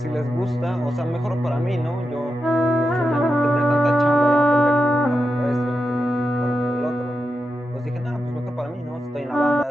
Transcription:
0.00 8.81 B2 soft
2.41 2.94 E4 medium
2.92 3.04 F#4 medium
3.02 3.14 E4 medium
3.12 3.23 D4 medium
3.22 3.31 E4 medium
3.29 5.07 D4 loud
5.06 7.87 B3 medium
8.82 9.63 B2 soft
9.32 9.63 D4 medium

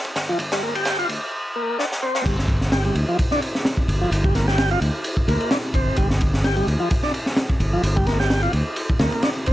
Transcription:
0.05 kick loud
0.16 0.31 G1 medium
0.16 snare loud
0.16 ride medium
0.29 0.38 F3 loud
0.39 1.03 G1 loud
0.39 kick medium
0.39 ride medium
0.52 0.62 G3 medium
0.52 snare loud
0.52 ride medium
0.63 0.74 A#3 medium
0.75 0.97 G4 medium
0.75 kick medium
0.75 ride medium
0.85 snare loud
0.85 ride medium
0.98 1.07 F4 loud
0.98 ride soft
1.09 1.17 D2 medium
1.09 ride medium
1.56 1.78 A#3 medium
1.79 1.85 D4 medium
1.79 snare medium
1.92 snare medium
2.02 2.24 C4 medium
2.15 snare medium
2.26 2.89 G1 loud
2.26 2.36 G3 medium
2.26 kick loud
2.26 crash medium
2.26 ride medium
2.39 snare soft
2.48 kick loud
2.48 ride medium
2.61 snare soft
2.72 2.84 G4 medium
2.72 snare loud
2.72 ride medium
2.85 2.95 G3 loud
2.85 ride soft
2.95 3.03 D2 medium
2.95 ride medium
3.09 3.17 F3 loud
3.19 kick loud
3.19 ride medium
3.31 3.40 D4 loud
3.31 snare soft
3.42 ride medium
3.55 snare soft
3.65 snare loud
3.65 ride medium
3.77 kick medium
3.88 4.04 G1 medium
3.88 ride medium
4.01 4.10 F3 loud
4.11 4.75 G1 loud
4.11 ride medium
4.24 4.34 G3 medium
4.24 kick loud
4.35 4.46 A#3 medium
4.35 snare soft
4.35 ride medium
4.48 4.70 G4 medium
4.48 snare soft
4.58 snare loud
4.58 ride medium
4.71 4.80 F4 loud
4.71 ride soft
4.81 4.89 D2 medium
4.81 ride medium
5.04 ride medium
5.17 kick medium
5.28 5.36 D2 medium
5.28 5.50 A#3 medium
5.28 ride medium
5.40 ride soft
5.51 5.58 D4 medium
5.51 snare loud
5.51 ride medium
5.74 5.90 G1 loud
5.74 5.97 C4 medium
5.74 kick loud
5.74 ride medium
5.96 6.61 G1 loud
5.96 6.08 G3 medium
5.96 kick loud
5.96 ride medium
6.10 snare medium
6.21 kick loud
6.21 ride medium
6.34 snare medium
6.44 6.56 G4 medium
6.44 snare loud
6.44 ride medium
6.57 6.67 G3 loud
6.57 ride soft
6.67 6.75 D2 medium
6.67 ride medium
6.80 6.89 F3 loud
6.91 kick loud
6.91 ride medium
7.03 7.12 D4 loud
7.03 snare soft
7.14 ride medium
7.26 snare soft
7.37 snare loud
7.37 ride medium
7.50 kick loud
7.60 7.76 G1 medium
7.60 ride medium
7.73 7.82 F3 loud
7.83 8.47 G1 loud
7.83 ride medium
7.96 8.06 G3 medium
7.96 kick medium
8.06 8.18 A#3 medium
8.06 snare soft
8.06 ride medium
8.20 8.42 G4 medium
8.20 snare soft
8.30 snare loud
8.30 ride medium
8.43 8.52 F4 loud
8.43 ride soft
8.53 8.61 D2 medium
8.53 ride medium
8.76 ride medium
8.90 kick loud
8.99 9.08 D2 loud
8.99 9.22 A#3 medium
8.99 snare loud
8.99 ride medium
9.12 ride soft
9.23 9.30 D4 medium
9.23 snare loud
9.23 ride medium
9.46 9.52 G1 loud
9.46 9.52 C4 medium
9.46 kick medium
9.46 ride medium

